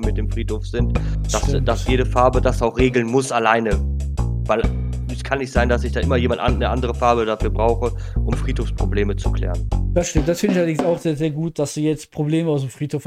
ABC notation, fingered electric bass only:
X:1
M:4/4
L:1/16
Q:"Swing 16ths" 1/4=65
K:F#mix
V:1 name="Fingered electric bass" clef=bass
F,,,3 A,,, G,,,2 F,,,2 G,,,2 F,,, z4 z | C,,2 A,,, z B,,,3 z C,,2 E,, z C,,3 z | F,,,3 A,,, G,,,2 F,,,2 G,,,2 F,,, z4 z |]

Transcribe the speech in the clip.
mit dem Friedhof sind, das dass, dass jede Farbe das auch regeln muss alleine. Weil es kann nicht sein, dass ich da immer jemand an, eine andere Farbe dafür brauche, um Friedhofsprobleme zu klären. Das stimmt. Das finde ich allerdings auch sehr, sehr gut, dass du jetzt Probleme aus dem Friedhof